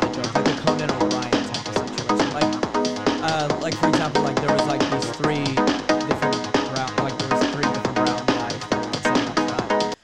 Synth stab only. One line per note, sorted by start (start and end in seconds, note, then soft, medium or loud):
0.02 0.23 G#3 medium
0.02 0.23 B3 medium
0.02 0.23 D#4 medium
0.35 0.48 G#3 medium
0.35 0.48 B3 medium
0.35 0.48 D#4 loud
0.67 0.81 G#3 medium
0.67 0.81 B3 medium
0.67 0.81 D#4 loud
1.01 1.21 G#3 loud
1.01 1.21 B3 medium
1.01 1.21 D#4 loud
1.33 1.46 G#3 medium
1.33 1.46 B3 medium
1.33 1.46 D#4 medium
1.76 1.97 G#3 medium
1.76 1.97 B3 medium
1.76 1.97 D#4 medium
2.09 2.22 G#3 medium
2.09 2.22 B3 medium
2.09 2.22 D#4 loud
2.41 2.55 G#3 medium
2.41 2.55 B3 medium
2.41 2.55 D#4 loud
2.74 2.95 G#3 medium
2.74 2.95 B3 medium
2.74 2.95 D#4 loud
3.06 3.20 G#3 medium
3.06 3.20 B3 medium
3.06 3.20 D#4 medium
3.50 3.71 G#3 medium
3.50 3.71 B3 medium
3.50 3.71 D#4 medium
3.83 3.95 G#3 medium
3.83 3.95 B3 medium
3.83 3.95 D#4 loud
4.15 4.28 G#3 loud
4.15 4.28 B3 medium
4.15 4.28 D#4 loud
4.48 4.57 G#3 loud
4.48 4.57 B3 medium
4.48 4.57 D#4 loud
4.59 4.79 G#3 medium
4.59 4.79 B3 medium
4.59 4.79 D#4 medium
4.92 5.04 G#3 medium
4.92 5.04 B3 medium
4.92 5.04 D#4 medium
5.24 5.44 G#3 medium
5.24 5.44 B3 medium
5.24 5.44 D#4 medium
5.57 5.69 G#3 medium
5.57 5.69 B3 medium
5.57 5.69 D#4 loud
5.89 6.02 G#3 loud
5.89 6.02 B3 medium
5.89 6.02 D#4 loud
6.22 6.43 G#3 medium
6.22 6.43 B3 medium
6.22 6.43 D#4 loud
6.54 6.68 G#3 medium
6.54 6.68 B3 medium
6.54 6.68 D#4 medium
6.98 7.18 G#3 medium
6.98 7.18 B3 medium
6.98 7.18 D#4 medium
7.31 7.43 G#3 loud
7.31 7.43 B3 medium
7.31 7.43 D#4 loud
7.63 7.76 G#3 loud
7.63 7.76 B3 medium
7.63 7.76 D#4 loud
7.96 8.17 G#3 medium
7.96 8.17 B3 medium
7.96 8.17 D#4 loud
8.28 8.41 G#3 medium
8.28 8.41 B3 medium
8.28 8.41 D#4 loud
8.72 8.92 G#3 medium
8.72 8.92 B3 medium
8.72 8.92 D#4 medium
9.05 9.17 G#3 medium
9.05 9.17 B3 medium
9.05 9.17 D#4 loud
9.37 9.50 G#3 loud
9.37 9.50 B3 medium
9.37 9.50 D#4 loud
9.70 9.90 G#3 medium
9.70 9.90 B3 medium
9.70 9.90 D#4 loud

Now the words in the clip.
the joke, like a Conan O'Brien type of situation. Like uh like for example, like there was like these three different brown like there was three different brown guys that were like sitting up front.